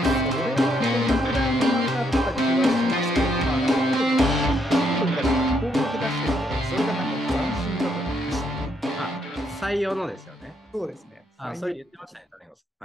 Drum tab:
CC |--------|--------|x-x-x-x-|x-x-x-x-|
RD |xxxxxxxx|xxxxxxxx|--------|--------|
SD |o-o-o-o-|o-o-o-o-|o-o-o-o-|o-o-o-o-|
BD |o---oo--|o---oo--|oo--oo--|oo--oo-o|

CC |x-x-x-x-|x-x-x-x-|
RD |--------|--------|
SD |o-o-o-o-|o-o-o-o-|
BD |oo--oo--|oo--oo-o|